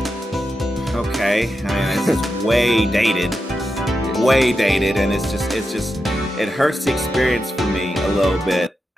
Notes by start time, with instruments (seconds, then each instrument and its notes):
Already playing: fm electric piano G3 C4 E4 B4
0.05 snare, clap, closed hi-hat
0.22 closed hi-hat
0.33 fingered electric bass C2, fm electric piano G3 C4 E4 B4, kick, open hi-hat
0.50 closed hi-hat
0.60 fm electric piano G3 C4 E4 B4, muted fingered electric bass stroke, kick, closed hi-hat
0.76 fingered electric bass C2, closed hi-hat
0.87 kick, snare, closed hi-hat
1.04 analog polysynth C4 E4 G4 B4, kick, closed hi-hat
1.14 snare, clap, closed hi-hat
1.31 closed hi-hat
1.41 fingered electric bass B1, open hi-hat
1.58 fingered electric bass C#2, closed hi-hat
1.69 fingered electric bass C2, fm electric piano G3 C4 E4 B4, analog polysynth C4 E4 G4 B4, kick, closed hi-hat
1.86 closed hi-hat
1.96 fm electric piano G3 C4 E4 B4, analog polysynth C4 E4 G4 B4, muted fingered electric bass stroke, closed hi-hat
2.13 fingered electric bass C3, kick, closed hi-hat
2.23 snare, clap, closed hi-hat
2.40 closed hi-hat
2.51 fingered electric bass C2, fm electric piano G3 C4 E4 B4, kick, open hi-hat
2.68 analog polysynth C4 E4 G4 B4, closed hi-hat
2.77 fingered electric bass G2, fm electric piano G3 C4 D4 B4, kick, closed hi-hat
2.85 fm electric piano E4
2.95 closed hi-hat
3.05 analog polysynth C4 E4 G4 B4, fm electric piano D4 B4, snare, closed hi-hat
3.22 fingered electric bass G1, fm electric piano F#4 D5, closed hi-hat
3.32 snare, clap, closed hi-hat
3.49 fingered electric bass A1, analog polysynth C4 E4 G4 B4, fm electric piano G4 E5, closed hi-hat
3.60 fingered electric bass B1, fm electric piano B4 G5, open hi-hat
3.76 fingered electric bass A#1, analog polysynth C4 E4 G4 B4, fm electric piano D5 B5, closed hi-hat
3.87 fingered electric bass A1, fm electric piano G3 C4 E4 A4, analog polysynth C4 E4 G4 A4, kick, closed hi-hat
4.04 closed hi-hat
4.14 fm electric piano G3 B3 E4 A4, muted fingered electric bass stroke, closed hi-hat
4.21 fm electric piano C4
4.31 fingered electric bass A2, kick, closed hi-hat
4.42 snare, clap, closed hi-hat
4.59 closed hi-hat
4.68 fingered electric bass A1, fm electric piano G3 C4 E4 G4, kick, open hi-hat
4.86 closed hi-hat
4.96 fm electric piano G3 C4 E4 C5, muted fingered electric bass stroke, kick, closed hi-hat
5.13 fingered electric bass A1, closed hi-hat
5.24 kick, snare, closed hi-hat
5.40 analog polysynth C4 E4 G4 A4, kick, closed hi-hat
5.50 snare, clap, closed hi-hat
5.68 closed hi-hat
5.78 fingered electric bass G1, open hi-hat
5.95 fingered electric bass D#2, closed hi-hat
6.05 fingered electric bass D2, fm electric piano F#3 C4 D4 A4, analog polysynth C4 D4 F#4 A4, kick, snare, crash
6.87 fingered electric bass D2, fm electric piano F#3 C4 D4 A4, analog polysynth C4 D4 F#4 A4, kick, snare
7.14 fingered electric bass D2, fm electric piano F#3 C4 D4 A4, analog polysynth C4 D4 F#4 A4, kick, snare
7.58 fingered electric bass D2, fm electric piano F#3 C4 D4 A4, analog polysynth C4 D4 F#4 A4, kick, snare
7.96 fingered electric bass D2, fm electric piano F#3 C4 D4 A4, analog polysynth C4 D4 F#4 A4, kick, snare, crash
8.23 fingered electric bass B1, analog polysynth B3 D4 F#4 A4, kick, closed hi-hat
8.41 closed hi-hat
8.51 fm electric piano F#3 B3 D4 A4, muted fingered electric bass stroke, closed hi-hat, tambourine